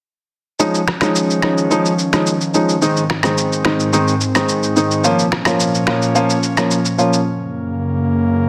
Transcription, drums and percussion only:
0.60 shaker
0.74 shaker
0.88 finger snap, cross-stick
1.01 finger snap, cross-stick, shaker
1.15 shaker
1.30 shaker
1.42 finger snap, cross-stick
1.58 shaker
1.71 shaker
1.85 shaker
1.99 shaker
2.13 finger snap, cross-stick, shaker
2.26 shaker
2.41 shaker
2.54 shaker
2.69 shaker
2.82 shaker
2.97 shaker
3.10 finger snap, cross-stick
3.23 finger snap, cross-stick, shaker
3.38 shaker
3.52 shaker
3.65 finger snap, cross-stick
3.80 shaker
3.93 shaker
4.08 shaker
4.21 shaker
4.35 finger snap, cross-stick, shaker
4.49 shaker
4.63 shaker
4.76 shaker
4.91 shaker
5.04 shaker
5.19 shaker
5.32 finger snap, cross-stick
5.45 finger snap, cross-stick, shaker
5.60 shaker
5.75 shaker
5.87 finger snap, cross-stick
6.02 shaker
6.15 shaker
6.30 shaker
6.43 shaker
6.57 finger snap, cross-stick, shaker
6.71 shaker
6.85 shaker
6.98 shaker
7.13 shaker

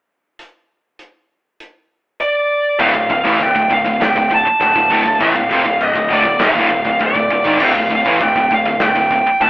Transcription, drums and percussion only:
0.39 closed hi-hat
0.99 closed hi-hat
1.60 closed hi-hat
2.20 closed hi-hat
2.80 kick, china
2.95 kick
3.10 kick
3.25 kick
3.41 kick, china
3.56 kick
3.71 kick
3.86 kick
4.02 snare, china
4.16 kick
4.31 kick
4.61 kick, china
4.76 kick
4.91 kick
5.06 kick
5.21 kick, china
5.36 kick
5.51 kick
5.66 kick
5.81 china
5.96 kick
6.11 kick
6.25 kick
6.40 snare, china
6.56 kick
6.71 kick
6.85 kick
7.00 kick, china
7.15 kick
7.31 kick
7.45 kick
7.60 kick, crash, china
7.75 kick
7.91 kick
8.06 kick
8.20 kick, china
8.36 kick
8.51 kick
8.66 kick
8.80 snare, china
8.96 kick
9.11 kick
9.41 kick, china

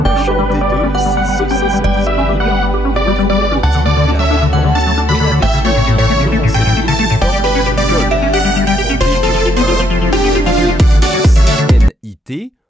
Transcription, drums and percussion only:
10.80 kick, closed hi-hat
10.91 closed hi-hat
11.02 open hi-hat, mid tom
11.13 closed hi-hat
11.24 kick, closed hi-hat
11.36 closed hi-hat
11.47 open hi-hat
11.58 closed hi-hat
11.69 kick, closed hi-hat
11.80 closed hi-hat

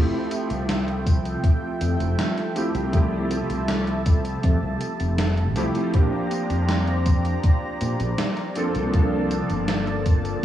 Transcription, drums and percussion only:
0.31 closed hi-hat, tambourine
0.50 closed hi-hat, tambourine
0.69 snare, closed hi-hat, tambourine
0.88 closed hi-hat
1.06 kick, closed hi-hat, tambourine
1.25 closed hi-hat, tambourine
1.44 kick, closed hi-hat, tambourine
1.81 closed hi-hat, tambourine
2.00 closed hi-hat, tambourine
2.19 snare, closed hi-hat, tambourine
2.38 snare, closed hi-hat
2.56 closed hi-hat, tambourine
2.75 closed hi-hat, tambourine
2.93 kick, closed hi-hat, tambourine
3.31 closed hi-hat, tambourine
3.50 closed hi-hat, tambourine
3.68 snare, closed hi-hat, tambourine
3.87 closed hi-hat
4.06 kick, closed hi-hat, tambourine
4.25 closed hi-hat, tambourine
4.43 kick, closed hi-hat, tambourine
4.81 closed hi-hat, tambourine
5.00 closed hi-hat, tambourine
5.18 snare, closed hi-hat, tambourine
5.37 closed hi-hat
5.56 closed hi-hat, tambourine
5.75 closed hi-hat, tambourine
5.94 kick, closed hi-hat, tambourine
6.31 closed hi-hat, tambourine
6.50 closed hi-hat, tambourine
6.69 snare, closed hi-hat, tambourine
6.88 closed hi-hat
7.06 kick, closed hi-hat, tambourine
7.25 closed hi-hat, tambourine
7.43 kick, closed hi-hat, tambourine
7.81 closed hi-hat, tambourine
8.00 closed hi-hat, tambourine
8.18 snare, closed hi-hat, tambourine
8.37 snare, closed hi-hat
8.55 closed hi-hat, tambourine
8.75 closed hi-hat, tambourine
8.93 kick, closed hi-hat, tambourine
9.31 closed hi-hat, tambourine
9.50 closed hi-hat, tambourine
9.68 snare, closed hi-hat, tambourine
9.87 closed hi-hat
10.06 kick, closed hi-hat, tambourine
10.25 closed hi-hat, tambourine

